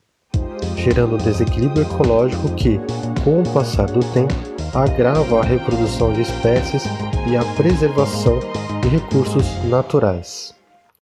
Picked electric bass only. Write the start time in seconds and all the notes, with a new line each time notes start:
0.34 F1
0.62 F2
0.77 F2
0.90 F1
1.19 F2
1.34 F2
1.47 F1
1.76 F2
1.90 F2
2.04 F1
2.32 F2
2.47 F2
2.60 A#1
2.89 A#2
3.03 A#2
3.17 A#1
3.45 A#2
3.60 A#2
3.73 A#1
4.02 A#2
4.17 A#2
4.30 A#1
4.58 D#2
4.73 A#1
4.87 D#2
5.15 A#1
5.29 A#1
5.43 D#2
5.71 A#1
5.86 A#1
6.00 D#2
6.28 A#1
6.43 A#1
6.56 D#2
6.85 G#2
6.99 G#2
7.13 G#1
7.41 G#2
7.56 G#2
7.69 G#1
7.98 G#2
8.13 G#2
8.26 G#1
8.55 G#2
8.69 G#2
8.83 G#1
9.11 G#2
9.26 G#2
9.39 F1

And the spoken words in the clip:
gerando um desequilíbrio ecológico que, com o passar do tempo, agrava a reprodução de espécies e a preservação de recursos naturais.